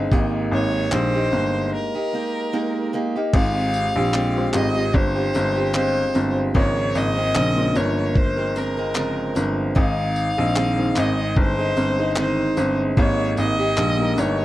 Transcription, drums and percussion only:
0.12 kick loud
0.92 clap loud
0.92 clap medium
3.33 kick loud
3.33 crash medium
3.74 tambourine medium
4.14 clap medium
4.53 clap loud
4.53 tambourine medium
4.94 kick medium
5.35 tambourine medium
5.74 clap medium
5.74 clap loud
6.15 tambourine medium
6.55 kick loud
6.95 tambourine medium
7.35 clap loud
7.35 clap medium
7.75 tambourine medium
8.15 kick loud
8.56 tambourine medium
8.95 clap medium
9.36 tambourine medium
9.76 kick loud
10.16 tambourine medium
10.56 clap medium
10.56 clap loud
10.96 clap loud
10.96 tambourine medium
11.36 kick loud
11.77 tambourine medium
12.16 clap medium
12.16 clap loud
12.57 tambourine medium
12.97 kick loud
13.37 tambourine medium
13.77 clap medium
14.18 tambourine medium

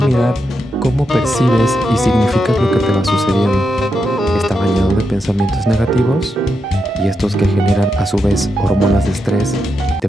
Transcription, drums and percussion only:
0.00 ride soft
0.10 kick soft
0.10 ride soft
0.35 kick soft
0.35 hi-hat pedal medium
0.35 ride medium
0.49 snare soft
0.59 kick soft
0.59 ride soft
0.84 kick soft
0.84 hi-hat pedal soft
0.84 ride soft
0.98 ride soft
1.08 kick soft
1.08 ride soft
1.33 kick soft
1.33 hi-hat pedal medium
1.33 ride medium
1.47 ride soft
1.57 kick soft
1.57 ride medium
1.81 kick soft
1.81 hi-hat pedal soft
1.81 ride medium
2.05 kick soft
2.05 ride medium
2.20 snare soft
2.30 kick soft
2.30 hi-hat pedal soft
2.30 ride medium
2.45 ride soft
2.55 kick soft
2.55 ride soft
2.80 kick soft
2.80 hi-hat pedal soft
2.80 ride medium
2.94 ride soft
3.04 kick soft
3.04 ride soft
3.29 kick soft
3.29 hi-hat pedal medium
3.29 ride medium
3.53 kick soft
3.53 ride soft
3.78 kick soft
3.78 hi-hat pedal soft
3.78 ride medium
3.92 ride soft
4.02 kick soft
4.02 ride medium
4.27 kick soft
4.27 hi-hat pedal soft
4.27 ride medium
4.41 ride soft
4.51 kick soft
4.51 ride medium
4.66 snare soft
4.75 kick soft
4.75 hi-hat pedal medium
4.75 ride medium
4.90 ride soft
5.00 kick soft
5.00 ride medium
5.24 kick soft
5.24 hi-hat pedal medium
5.24 ride medium
5.38 ride soft
5.48 kick soft
5.48 ride medium
5.73 kick soft
5.73 hi-hat pedal medium
5.73 ride medium
5.98 kick soft
5.98 ride medium
6.22 kick soft
6.22 hi-hat pedal medium
6.22 ride medium
6.47 kick soft
6.47 ride medium
6.71 kick soft
6.71 hi-hat pedal medium
6.71 ride medium
6.85 ride soft
6.95 kick soft
6.95 ride medium
7.19 kick soft
7.19 hi-hat pedal medium
7.19 ride medium
7.34 ride soft
7.44 kick soft
7.44 ride medium
7.68 kick soft
7.68 hi-hat pedal medium
7.68 ride medium
7.82 ride soft
7.92 kick soft
7.92 ride medium
8.17 kick soft
8.17 hi-hat pedal medium
8.17 ride medium
8.31 ride soft
8.41 kick soft
8.41 ride medium
8.66 hi-hat pedal medium
8.80 snare medium
8.90 kick medium
8.90 crash medium
9.04 snare soft
9.15 kick soft
9.15 hi-hat pedal medium
9.15 ride medium
9.29 ride soft
9.39 kick soft
9.39 ride medium
9.54 snare medium
9.54 ride soft
9.64 kick soft
9.64 hi-hat pedal medium
9.64 ride medium
9.78 snare soft
9.78 ride soft
9.88 kick soft
9.88 ride medium

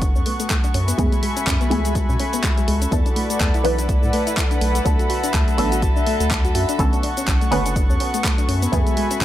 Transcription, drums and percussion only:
0.02 kick loud
0.02 closed hi-hat medium
0.02 shaker medium
0.16 shaker soft
0.26 open hi-hat loud
0.40 closed hi-hat medium
0.40 shaker medium
0.50 kick loud
0.50 clap loud
0.50 closed hi-hat medium
0.50 shaker medium
0.64 closed hi-hat soft
0.64 shaker soft
0.74 open hi-hat medium
0.88 closed hi-hat medium
0.88 shaker medium
0.99 kick loud
0.99 closed hi-hat medium
0.99 shaker medium
1.12 closed hi-hat soft
1.12 shaker soft
1.23 open hi-hat loud
1.37 closed hi-hat medium
1.37 shaker medium
1.47 kick loud
1.47 clap loud
1.47 closed hi-hat medium
1.47 shaker medium
1.61 closed hi-hat soft
1.61 shaker soft
1.71 open hi-hat loud
1.85 closed hi-hat medium
1.85 shaker medium
1.95 kick loud
1.95 closed hi-hat medium
1.95 shaker medium
2.09 shaker soft
2.20 open hi-hat loud
2.33 closed hi-hat medium
2.33 shaker medium
2.44 kick loud
2.44 clap loud
2.44 closed hi-hat medium
2.44 shaker medium
2.58 closed hi-hat soft
2.58 shaker soft
2.68 open hi-hat loud
2.82 closed hi-hat medium
2.82 shaker medium
2.92 kick loud
2.92 closed hi-hat medium
2.92 shaker medium
3.06 closed hi-hat soft
3.06 shaker soft
3.16 open hi-hat loud
3.30 closed hi-hat soft
3.30 shaker medium
3.40 kick loud
3.40 clap loud
3.40 closed hi-hat medium
3.40 shaker medium
3.54 closed hi-hat soft
3.54 shaker soft
3.65 open hi-hat loud
3.79 closed hi-hat medium
3.79 shaker medium
3.89 kick loud
3.89 closed hi-hat medium
3.89 shaker medium
4.03 shaker soft
4.13 open hi-hat loud
4.27 closed hi-hat medium
4.27 shaker medium
4.37 kick loud
4.37 clap loud
4.37 closed hi-hat medium
4.37 shaker medium
4.51 closed hi-hat soft
4.51 shaker soft
4.61 open hi-hat loud
4.75 closed hi-hat soft
4.75 shaker medium
4.86 kick loud
4.86 closed hi-hat medium
4.86 shaker medium
4.99 closed hi-hat soft
4.99 shaker soft
5.10 open hi-hat loud
5.24 closed hi-hat soft
5.24 shaker medium
5.34 kick loud
5.34 clap loud
5.34 closed hi-hat medium
5.34 shaker medium
5.48 closed hi-hat soft
5.48 shaker soft
5.58 open hi-hat loud
5.72 closed hi-hat soft
5.72 shaker medium
5.82 kick loud
5.82 closed hi-hat medium
5.82 shaker medium
5.97 shaker soft
6.07 open hi-hat loud
6.20 closed hi-hat soft
6.20 shaker medium
6.31 kick loud
6.31 clap loud
6.31 closed hi-hat medium
6.31 shaker medium
6.45 closed hi-hat soft
6.45 shaker soft
6.55 open hi-hat loud
6.69 closed hi-hat soft
6.69 shaker medium
6.79 kick loud
6.79 closed hi-hat medium
6.79 shaker medium
6.93 closed hi-hat soft
6.93 shaker soft
7.03 open hi-hat loud
7.17 closed hi-hat soft
7.17 shaker medium
7.28 kick loud
7.28 clap loud
7.28 closed hi-hat medium
7.28 shaker medium
7.41 closed hi-hat soft
7.41 shaker soft
7.52 open hi-hat medium
7.66 closed hi-hat soft
7.66 shaker medium
7.76 kick loud
7.76 closed hi-hat medium
7.76 shaker medium
7.90 shaker soft
8.00 open hi-hat loud
8.14 closed hi-hat soft
8.14 shaker medium
8.24 kick loud
8.24 clap loud
8.24 closed hi-hat medium
8.24 shaker medium
8.38 closed hi-hat soft
8.38 shaker soft
8.49 open hi-hat medium
8.62 closed hi-hat soft
8.62 shaker medium
8.73 kick loud
8.73 closed hi-hat medium
8.73 shaker medium
8.87 closed hi-hat soft
8.87 shaker soft
8.97 open hi-hat loud
9.11 closed hi-hat medium
9.11 shaker medium
9.21 kick loud
9.21 clap loud
9.21 closed hi-hat medium
9.21 shaker medium

